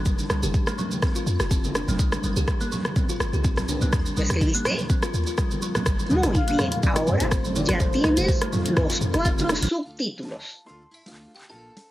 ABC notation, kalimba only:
X:1
M:4/4
L:1/16
Q:"Swing 16ths" 1/4=124
K:Fmix
V:1 name="Kalimba"
G, z G, G z A, F, z C F z G C z D A, | G, z G, G z B, F, z C F z G C z D B, | G, z G, G z B, F, z C F z F G, z F, B, | G, z G, G z B, F, z C F z G C z D B, |
G, z G, G z A, F, z C F z G C z D A, |]